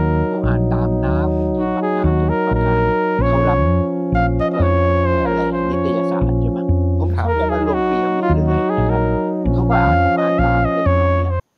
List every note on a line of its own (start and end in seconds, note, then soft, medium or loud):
0.00 0.21 D#2 loud
0.00 3.22 F#3 medium
0.00 3.20 D#4 medium
0.00 0.42 A#4 medium
0.43 1.11 A#1 loud
1.11 1.58 D#2 loud
1.58 1.72 A#1 medium
1.58 1.81 F#4 medium
1.82 2.03 G#4 medium
2.04 2.30 D#2 loud
2.04 2.31 F#4 medium
2.29 2.52 A#4 medium
2.51 2.88 A#1 medium
2.51 3.23 A#4 loud
3.18 3.65 A#1 loud
3.18 7.18 F3 medium
3.18 7.18 C#4 medium
3.18 3.93 C#5 medium
3.65 3.79 F2 loud
4.12 4.38 A#1 medium
4.12 4.26 F5 medium
4.40 4.47 D#5 medium
4.53 4.64 D#5 medium
4.59 5.27 F2 medium
4.59 5.08 C#5 loud
5.07 5.27 C5 medium
5.26 5.74 A#1 loud
5.26 5.51 A#4 medium
5.52 5.75 C5 medium
5.73 5.88 F2 loud
5.73 6.21 C#5 medium
6.21 6.47 A#1 loud
6.69 7.35 F2 medium
7.27 7.51 A#4 medium
7.35 7.83 D#2 loud
7.35 9.47 F#3 medium
7.35 9.46 D#4 medium
7.50 7.65 G#4 medium
7.65 7.75 G#4 medium
7.74 8.20 F#4 loud
7.83 7.97 A#1 medium
8.23 8.33 F4 loud
8.30 8.56 D#2 loud
8.47 8.71 F#4 medium
8.70 8.91 G#4 medium
8.78 9.14 A#1 medium
8.90 9.33 A#4 medium
9.44 9.92 A#1 loud
9.44 11.36 F3 medium
9.44 11.35 C#4 medium
9.71 10.14 F5 loud
9.92 10.06 F2 medium
10.17 10.40 D#5 loud
10.39 10.64 A#1 loud
10.39 10.66 F5 medium
10.65 10.88 D#5 medium
10.86 11.40 F2 medium
10.86 11.24 C#5 loud
11.24 11.32 C#5 medium
11.31 11.40 C5 medium